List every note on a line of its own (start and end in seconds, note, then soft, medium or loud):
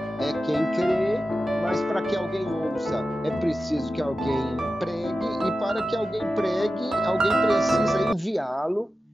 0.00 0.18 A1 medium
0.00 0.36 D5 loud
0.18 0.52 A3 medium
0.18 0.53 C4 medium
0.18 0.53 E4 medium
0.35 0.55 C5 medium
0.54 0.89 A3 medium
0.54 0.89 C4 medium
0.54 0.89 E4 medium
0.54 0.82 E5 loud
0.81 0.91 F5 medium
0.89 1.29 A1 medium
0.89 1.48 E5 medium
1.29 1.65 A3 soft
1.29 1.65 D4 medium
1.29 1.66 F4 medium
1.47 1.68 D5 medium
1.67 2.03 A3 medium
1.67 2.03 D4 medium
1.67 2.04 F4 medium
1.67 2.05 A4 medium
2.04 2.45 A1 medium
2.04 2.66 D5 medium
2.46 2.83 A3 soft
2.46 2.84 C4 soft
2.46 2.84 E4 medium
2.63 2.76 C5 medium
2.75 2.87 B4 medium
2.86 3.31 D2 medium
2.86 3.28 A3 soft
2.86 3.29 D4 soft
2.86 3.29 F4 soft
2.86 3.31 A4 medium
3.30 3.76 E2 medium
3.30 4.42 E5 medium
3.76 4.17 A3 soft
3.76 4.17 C4 soft
3.76 4.18 E4 medium
4.18 4.62 E2 medium
4.18 4.58 G#3 soft
4.18 4.59 B3 soft
4.18 4.59 E4 soft
4.18 4.28 A5 medium
4.29 4.37 B5 medium
4.34 4.60 A4 medium
4.34 4.61 A5 medium
4.59 5.02 A1 medium
4.59 5.19 D5 medium
4.59 5.22 D6 medium
5.04 5.40 C4 medium
5.04 5.40 E4 medium
5.21 5.42 C5 medium
5.21 5.43 C6 medium
5.40 5.77 A3 medium
5.40 5.77 C4 soft
5.40 5.77 E4 medium
5.40 5.69 E5 medium
5.40 5.71 E6 medium
5.69 5.80 F6 medium
5.78 6.19 A1 medium
5.78 6.36 E5 medium
5.78 6.39 E6 medium
6.20 6.55 D4 medium
6.20 6.56 E4 medium
6.38 6.58 D5 medium
6.38 6.58 D6 medium
6.59 6.92 G#3 medium
6.59 6.92 D4 medium
6.59 6.93 E4 medium
6.92 7.32 A1 medium
6.92 7.20 E5 loud
6.92 7.22 E6 loud
7.20 7.32 F6 loud
7.30 7.68 C4 medium
7.30 7.69 E4 medium
7.30 7.51 E5 loud
7.30 7.52 E6 loud
7.50 7.70 D5 medium
7.50 7.71 D6 loud
7.69 8.08 D2 medium
7.69 8.06 B3 medium
7.69 8.06 F4 medium
7.69 7.89 E5 medium
7.69 7.89 E6 loud
7.88 8.07 D5 medium
7.88 8.05 D6 loud
8.07 8.13 E2 medium
8.07 8.13 D5 medium
8.07 8.13 D6 medium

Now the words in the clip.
é quem crê, mas para que alguém ouça é preciso que alguém pregue, e para que alguém pregue, alguém precisa enviá-lo.